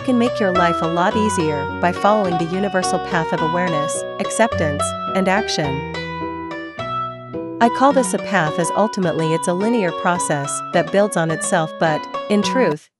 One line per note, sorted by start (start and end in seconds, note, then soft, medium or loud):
0.00 0.38 B1 medium
0.00 0.54 B2 medium
0.00 0.24 C#5 loud
0.26 0.55 D5 loud
0.54 0.94 E2 loud
0.54 1.00 E4 medium
0.54 1.01 G4 soft
0.54 1.01 B4 medium
0.54 0.81 E5 loud
0.84 1.10 C#5 loud
1.11 1.91 F#2 loud
1.11 1.67 F#3 medium
1.11 1.38 B4 loud
1.40 1.95 A#4 medium
1.69 2.14 C#4 medium
1.69 2.14 F#4 soft
1.69 2.14 A#4 medium
1.96 2.24 F#4 medium
2.24 2.65 C#2 medium
2.24 2.80 C#3 medium
2.24 2.31 G4 medium
2.31 2.39 F#4 medium
2.39 2.52 G4 loud
2.53 2.81 F#4 medium
2.81 3.21 C#2 medium
2.81 3.27 C#4 medium
2.81 3.27 F#4 soft
2.81 3.11 F#4 medium
2.81 3.28 A#4 medium
3.11 3.37 A#4 medium
3.38 4.17 B1 loud
3.38 3.93 B3 medium
3.38 3.64 B4 medium
3.67 4.19 C#5 loud
3.94 4.40 F#4 medium
3.94 4.40 B4 medium
3.94 4.40 D#5 medium
4.24 4.50 C#5 medium
4.51 4.91 F#2 medium
4.51 5.06 F#3 medium
4.51 4.79 D5 medium
4.79 5.32 E5 loud
5.07 5.47 D#2 medium
5.07 5.53 F#4 medium
5.07 5.53 B4 soft
5.07 5.53 D#5 medium
5.37 5.63 G4 medium
5.63 6.43 E2 loud
5.63 6.19 E3 medium
5.63 5.93 A#4 medium
5.94 6.51 B4 loud
6.21 6.66 E4 medium
6.21 6.66 G4 medium
6.21 6.66 B4 medium
6.51 6.79 D5 medium
6.77 7.17 B1 medium
6.77 7.32 B2 medium
6.77 7.31 E5 medium
7.33 7.73 B1 loud
7.33 7.79 E4 soft
7.33 7.79 G4 soft
7.33 7.79 B4 medium
7.63 7.90 B4 medium
7.90 8.45 F#3 medium
7.90 7.96 A#4 medium
7.97 8.04 B4 medium
8.05 8.18 A#4 medium
8.18 8.45 D5 medium
8.46 8.92 C#4 medium
8.46 8.92 F#4 soft
8.46 8.60 C#5 medium
8.46 8.92 C#5 medium
8.61 9.00 B4 medium
9.02 9.58 C#3 medium
9.02 9.17 C#5 medium
9.19 9.58 B4 medium
9.59 10.05 C#4 soft
9.59 10.05 F#4 soft
9.59 10.05 A#4 medium
9.59 9.86 A#4 medium
9.88 10.14 C#5 medium
10.15 10.71 C#3 medium
10.15 10.42 B4 medium
10.44 10.73 E5 medium
10.72 11.18 B3 soft
10.72 11.18 C#4 soft
10.72 11.18 F4 medium
10.72 10.87 D5 medium
10.87 11.27 C#5 medium
11.30 11.84 G#3 medium
11.30 11.43 D5 medium
11.44 11.83 C#5 medium
11.85 12.31 B3 soft
11.85 12.31 C#4 soft
11.85 12.32 F4 medium
11.85 12.12 B4 medium
12.14 12.43 C#5 medium
12.43 12.72 F#3 medium
12.43 12.69 B4 medium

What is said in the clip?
can make your life a lot easier by following the universal path of awareness, acceptance, and action. I call this a path as ultimately it's a linear process that builds on itself, but, in truth,